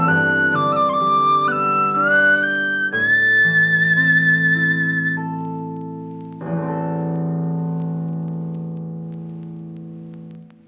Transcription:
Already playing: harp A1 E2 E3 C4 E4 A4 C5 E5 F#5
0.06 harp G2, tin whistle F#6
0.53 harp D3, tin whistle D6
0.72 tin whistle E6
0.76 tin whistle D6
0.89 tin whistle C6
0.93 tin whistle D6
1.00 harp G3
1.47 harp B3, tin whistle F#6
1.52 tin whistle E6
1.95 harp D4, tin whistle F#6
2.43 tin whistle G6
2.92 harp A2, tin whistle G#6
3.07 tin whistle A6
3.43 harp E3
3.96 harp C4
4.55 harp E4
5.17 harp A4
6.41 harp A1
6.46 harp E2
6.51 harp E3
6.57 harp A3
6.62 harp C4
6.68 harp A4

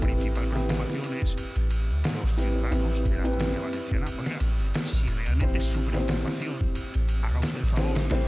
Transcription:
0.01 808-style bass A1, felt piano C4 E4 G4 B4, kick, ride
0.21 ride
0.35 ride
0.52 felt piano C4 E4 G4 B4, snare
0.69 snare, ride
0.90 snare
1.04 ride
1.22 kick
1.37 ride
1.56 808-style bass A1, ride
1.70 ride
1.90 808-style bass D2
2.04 snare, ride
2.23 808-style bass A1
2.37 felt piano C4 E4 G4 B4, ride
2.71 808-style bass A1, felt piano C4 E4 G4 B4, ride
3.05 kick, ride
3.23 felt piano C4 E4 G4 B4, ride
3.39 snare, ride
3.73 ride
3.92 kick
4.06 ride
4.26 snare
4.40 808-style bass A1, ride
4.59 808-style bass G1
4.74 snare, ride
4.93 808-style bass A1
5.07 808-style bass E1, ride
5.26 808-style bass D2, ride
5.40 808-style bass A1, felt piano C4 E4 G4 C5, kick, ride
5.60 ride
5.75 ride
5.92 felt piano C4 E4 G4, snare
5.96 felt piano C5
6.08 snare, ride
6.28 snare
6.42 ride
6.61 kick
6.75 ride
6.94 808-style bass A1, ride
7.08 ride
7.29 808-style bass D2
7.42 snare, ride
7.63 808-style bass A1
7.76 felt piano C4 E4 G4 C5, snare, ride
7.95 snare, ride
8.10 808-style bass A1, felt piano C4 E4 G4 C5, snare, ride

